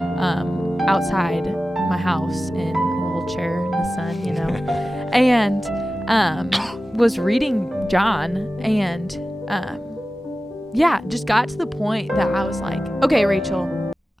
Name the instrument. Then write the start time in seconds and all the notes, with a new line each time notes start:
grand piano
Already playing: F2 F5
0.11 D3
0.34 F3
0.58 A3
0.79 D4 G5
1.06 F4
1.29 A4
1.53 D5
1.76 F#2 A5
2.04 C3
2.27 D#3
2.52 A3
2.75 C4 B5
3.02 D#4
3.26 A4
3.51 C5
3.73 G2 G5
3.99 G3
4.23 D3
4.46 B3
4.68 G4 F5
4.93 D4
5.18 B4
5.44 D4
5.65 C2 E5
5.93 G2
6.18 C3
6.44 C4
6.69 G4
6.95 C4
7.18 G4 C5
7.46 C4
7.71 G2 D5
8.02 G3
8.29 D3
8.57 B3
8.86 G4
9.13 D4
9.42 B4
9.69 D4
9.96 B4
10.24 D4
10.51 G4
10.78 B3
11.05 D3
11.31 G3
11.59 D3
11.84 G3
12.09 C2 C5
12.39 G2
12.67 E3
12.92 C4
13.15 G4 D5
13.44 C4
13.71 E3